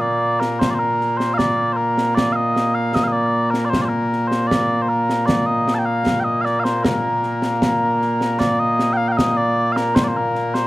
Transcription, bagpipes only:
0.00 10.66 A#2 medium
0.00 10.66 A#3 medium
0.00 0.40 D5 medium
0.40 0.60 A#4 medium
0.60 0.70 C5 medium
0.70 0.74 D5 medium
0.74 0.79 C5 medium
0.79 1.18 A#4 medium
1.18 1.34 C5 medium
1.34 1.38 F5 loud
1.38 1.73 D5 loud
1.73 2.15 A#4 medium
1.73 1.77 C5 medium
2.15 2.32 D5 loud
2.32 2.74 D#5 medium
2.32 2.36 F5 medium
2.74 2.95 F5 medium
2.95 3.04 D#5 medium
3.04 3.12 D#5 medium
3.04 3.08 F5 medium
3.12 3.51 D5 medium
3.51 3.65 A#4 medium
3.65 3.70 D5 medium
3.70 3.81 C5 medium
3.81 3.89 C5 medium
3.81 3.85 D5 medium
3.89 4.28 A#4 medium
4.28 4.47 C5 medium
4.47 4.82 D5 medium
4.82 4.89 C5 medium
4.89 5.26 A#4 medium
5.26 5.46 D5 medium
5.46 5.74 D#5 medium
5.74 5.79 A5 medium
5.79 5.85 G5 medium
5.85 6.20 F5 medium
6.20 6.24 G5 medium
6.24 6.41 D#5 medium
6.41 6.60 D5 medium
6.41 6.45 F5 medium
6.60 6.64 F5 medium
6.64 6.84 C5 medium
6.84 8.39 A#4 medium
8.39 8.59 D5 loud
8.59 8.93 D#5 loud
8.93 8.97 G5 loud
8.97 9.08 F5 loud
9.08 9.17 F5 medium
9.08 9.12 G5 medium
9.17 9.37 D#5 medium
9.37 9.72 D5 loud
9.72 9.77 F5 medium
9.77 9.95 A#4 medium
9.95 10.04 C5 loud
10.04 10.08 D5 medium
10.08 10.17 C5 medium
10.17 10.54 A#4 medium
10.54 10.66 C5 medium

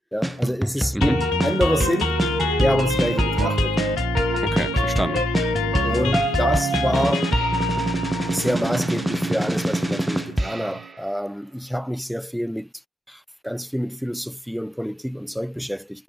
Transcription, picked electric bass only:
1.02 1.27 D#2 loud
1.32 1.48 F2 medium
1.61 1.86 D#2 loud
2.01 2.21 D#2 medium
2.21 2.37 C#2 medium
2.40 2.57 D#2 medium
2.60 2.89 G#1 medium
2.89 3.06 A#1 loud
3.19 3.36 G#1 loud
3.38 3.55 G#2 medium
3.59 3.92 G#1 medium
3.98 4.40 A#1 loud
4.47 4.64 G#1 medium
4.76 5.01 A#1 medium
5.15 5.32 A#1 medium
5.36 5.53 A#1 medium
5.55 5.72 G#1 medium
5.75 6.00 C#2 loud
6.04 6.21 G#1 medium
6.34 6.51 C#2 medium
6.54 6.71 C#3 loud
6.73 7.07 C#2 medium
7.33 10.42 A#1 medium

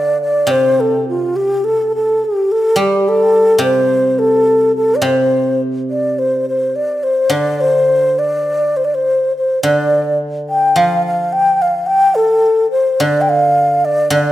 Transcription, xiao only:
0.00 0.21 D5 medium
0.22 0.52 D5 medium
0.51 0.82 C5 medium
0.80 1.08 A4 medium
1.09 1.37 F4 medium
1.36 1.66 G4 medium
1.64 1.93 A4 medium
1.95 2.26 A4 medium
2.25 2.53 G4 medium
2.52 2.79 A4 medium
2.79 3.10 G4 medium
3.08 3.63 A4 medium
3.63 4.20 C5 medium
4.19 4.75 A4 medium
4.76 4.97 A4 medium
4.95 5.05 D5 soft
5.03 5.61 C5 medium
5.90 6.20 D5 medium
6.19 6.46 C5 medium
6.49 6.77 C5 medium
6.76 7.05 D5 medium
7.03 7.34 C5 medium
7.32 7.62 D5 medium
7.61 8.20 C5 medium
8.19 8.78 D5 medium
8.77 8.86 C5 medium
8.84 8.96 D5 medium
8.94 9.37 C5 medium
9.37 9.63 C5 medium
9.64 10.17 D5 medium
10.49 10.79 G5 medium
10.78 11.06 F5 medium
11.06 11.34 F5 medium
11.32 11.63 G5 medium
11.62 11.88 F5 medium
11.86 12.17 G5 medium
12.15 12.70 A4 medium
12.71 13.02 C5 medium
13.00 13.23 D5 medium
13.21 13.31 G5 medium
13.29 13.86 F5 medium
13.85 14.12 D5 medium
14.13 14.31 D5 medium

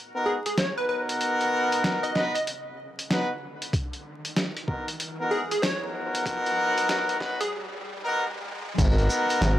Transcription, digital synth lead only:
0.26 0.39 G#4 medium
0.46 0.53 G#4 medium
0.58 0.74 C#5 loud
0.78 0.85 B4 medium
0.89 1.02 B4 medium
2.03 2.13 D#5 medium
2.15 2.28 D#5 medium
2.35 2.42 D#5 medium
5.31 5.44 G#4 medium
5.52 5.59 G#4 medium
5.62 5.79 C#5 loud
7.41 7.48 G#4 medium

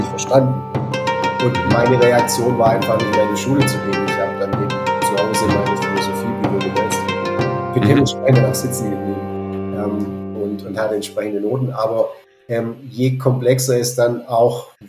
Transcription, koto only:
0.00 1.70 G4 medium
0.00 1.13 A4 medium
0.94 1.39 C5 medium
1.07 1.23 A#4 loud
1.24 1.54 A#4 loud
1.40 2.82 C5 loud
1.55 1.85 A#4 medium
1.70 3.74 G4 medium
1.86 2.08 A#4 medium
2.02 2.08 A4 medium
2.19 3.13 A#4 medium
2.82 4.54 C5 medium
3.00 4.60 D5 loud
3.13 3.67 A#4 loud
3.61 4.08 A4 loud
3.93 5.50 G4 medium
4.08 4.92 A4 medium
4.70 5.17 C5 medium
4.86 5.01 A#4 medium
5.02 5.34 A#4 medium
5.17 6.60 C5 loud
5.34 5.66 A#4 medium
5.50 7.41 G4 medium
5.66 5.88 A#4 medium
5.82 6.03 A4 medium
5.97 6.76 A#4 medium
6.61 7.08 C5 medium
6.76 6.91 A#4 medium
6.92 8.75 A#4 loud
7.08 8.80 C5 loud
7.25 9.44 F4 medium
7.41 8.35 G4 medium
8.35 11.70 G4 medium

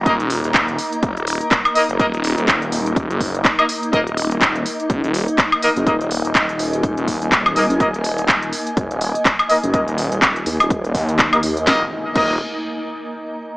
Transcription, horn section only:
0.06 0.13 A#3 medium
0.06 0.13 D#4 medium
0.06 0.13 A#4 medium
0.06 0.13 D#5 medium
1.75 1.83 A#3 medium
1.75 1.83 D#4 medium
1.75 1.83 A#4 medium
1.75 1.83 D#5 medium
2.00 2.07 A#3 medium
2.00 2.07 D#4 medium
2.00 2.07 A#4 medium
2.00 2.07 D#5 medium
3.59 3.64 A#3 medium
3.59 3.64 D#4 medium
3.59 3.64 A#4 medium
3.59 3.64 D#5 medium
3.93 4.00 A#3 medium
3.93 4.00 D#4 medium
3.93 4.00 A#4 medium
3.93 4.00 D#5 medium
5.62 5.70 A#3 medium
5.62 5.70 D#4 medium
5.62 5.70 A#4 medium
5.62 5.70 D#5 medium
5.87 5.94 A#3 medium
5.87 5.94 D#4 medium
5.87 5.94 A#4 medium
5.87 5.94 D#5 medium
7.56 7.63 A#3 medium
7.56 7.63 D#4 medium
7.56 7.63 A#4 medium
7.56 7.63 D#5 medium
7.80 7.87 A#3 medium
7.80 7.87 D#4 medium
7.80 7.87 A#4 medium
7.80 7.87 D#5 medium
9.50 9.57 A#3 medium
9.50 9.57 D#4 medium
9.50 9.57 A#4 medium
9.50 9.57 D#5 medium
9.74 9.81 A#3 medium
9.74 9.81 D#4 medium
9.74 9.81 A#4 medium
9.74 9.81 D#5 medium
11.33 11.38 A#3 medium
11.33 11.38 D#4 medium
11.33 11.38 A#4 medium
11.33 11.38 D#5 medium
11.67 11.82 A#3 medium
11.67 11.82 D#4 medium
11.67 11.82 A#4 medium
11.67 11.82 D#5 medium
12.16 12.34 A#3 medium
12.16 12.34 D#4 medium
12.16 12.34 A#4 medium
12.16 12.34 D#5 medium

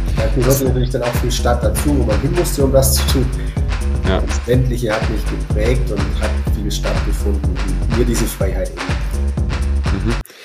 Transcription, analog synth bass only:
0.00 0.36 F#1 loud
0.42 0.51 F#1 medium
1.39 1.55 C#2 loud
1.63 2.05 C#2 loud
2.11 2.54 F#1 medium
2.60 3.26 C#2 loud
3.32 3.49 G#1 loud
3.57 3.73 E2 medium
3.81 4.23 C#2 loud
4.29 4.38 C#2 medium
5.26 5.42 G#1 loud
5.50 5.92 G#1 loud
5.98 6.41 C#2 medium
6.47 7.13 F#1 loud
7.20 7.36 C#2 loud
7.44 7.60 A1 medium
7.68 8.10 F#1 loud
8.16 8.25 F#1 medium
9.13 9.30 C#2 loud
9.37 9.80 C#2 loud
9.86 10.21 F#1 medium

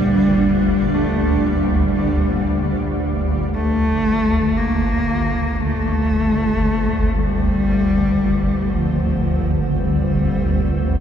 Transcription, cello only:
0.00 0.95 G3 loud
0.94 1.48 A3 medium
1.46 3.02 G3 medium
3.55 4.59 A3 loud
4.57 5.62 A#3 loud
5.61 7.17 A3 loud
7.15 8.74 G3 loud
8.72 9.77 F3 medium
9.75 11.01 G3 medium

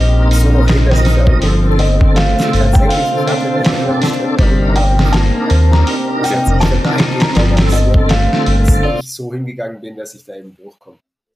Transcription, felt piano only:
0.00 1.02 D#5 medium
1.79 2.17 D#5 medium
2.16 2.77 F5 loud
2.73 2.90 G5 loud
2.88 3.96 F5 medium
4.76 5.10 G5 medium
5.12 5.67 A5 loud
5.71 6.06 A#5 loud
6.23 6.62 G5 medium
6.60 7.21 A5 loud
7.20 7.54 A#5 loud
7.72 8.10 D#5 medium
8.10 8.86 F5 loud
8.84 9.01 D5 medium

